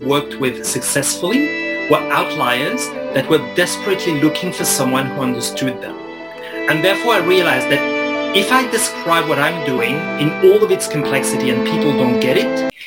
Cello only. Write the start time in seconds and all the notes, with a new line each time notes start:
Already playing: E3
1.29 E4
1.97 D4
2.94 C4
3.12 A3
3.27 B3
4.59 G3
6.53 E4
7.19 D4
8.48 B3
9.75 G3
11.03 A3
12.29 C4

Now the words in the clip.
worked with successfully were outliers that were desperately looking for someone who understood them. And therefore I realized that if I describe what I'm doing in all of its complexity and people don't get it,